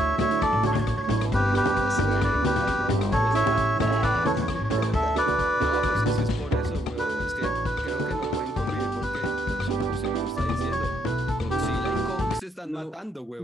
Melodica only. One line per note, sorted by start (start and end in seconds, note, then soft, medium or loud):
0.00 0.16 C#5 medium
0.00 0.19 E5 loud
0.20 0.41 C#5 medium
0.20 0.43 E5 loud
0.41 0.63 A4 medium
0.41 0.65 D5 loud
0.66 0.73 A4 medium
0.66 0.72 C#5 medium
0.73 0.79 C#5 medium
0.81 0.86 C#5 medium
0.88 0.95 C#5 medium
0.97 1.02 C#5 medium
1.03 1.09 C#5 medium
1.11 1.15 C#5 medium
1.17 1.25 C#5 medium
1.33 1.54 G4 medium
1.33 1.55 B4 medium
1.56 2.19 G4 medium
1.56 2.22 B4 medium
2.24 2.44 B4 medium
2.24 2.44 D5 medium
2.46 2.87 G4 medium
2.46 2.88 B4 medium
3.12 3.34 A4 medium
3.12 3.35 C#5 medium
3.35 3.78 C#5 medium
3.35 3.77 E5 loud
3.81 4.02 C#5 medium
3.81 4.04 E5 medium
4.03 4.24 B4 medium
4.03 4.27 D5 loud
4.26 4.33 A4 medium
4.26 4.32 C#5 medium
4.34 4.40 C#5 medium
4.41 4.47 C#5 medium
4.49 4.53 C#5 medium
4.55 4.63 C#5 medium
4.64 4.69 C#5 medium
4.70 4.78 C#5 medium
4.79 4.87 C#5 medium
4.95 5.15 A4 medium
4.95 5.18 E5 medium
5.17 6.03 B4 medium
5.17 6.03 D5 medium
6.99 7.45 B4 medium
7.43 7.66 C#5 medium
7.66 7.87 B4 medium
7.89 8.12 B4 medium
8.11 8.32 A4 medium
8.34 8.57 A4 medium
8.55 9.02 G4 medium
9.02 9.66 B4 medium
10.36 10.72 D5 medium
10.72 11.06 C#5 medium
11.06 11.29 B4 medium
11.28 11.38 A4 medium
11.50 12.21 G4 medium
12.19 12.39 A4 medium